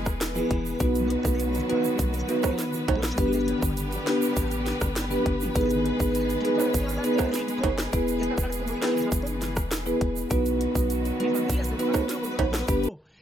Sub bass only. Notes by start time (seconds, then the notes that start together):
0.06 E1
0.51 E1
0.80 B1
1.25 B1
1.99 B1
2.88 A#1
3.18 G1
3.62 G1
4.37 A1
4.82 G1
5.26 G1
5.56 G#1
6.00 G#1
6.74 G#1
7.64 F#1
7.93 E1
8.38 E1
9.12 F#1
9.57 E1
10.01 E1
10.31 B1
10.75 B1
11.49 B1
12.39 A#1
12.68 G1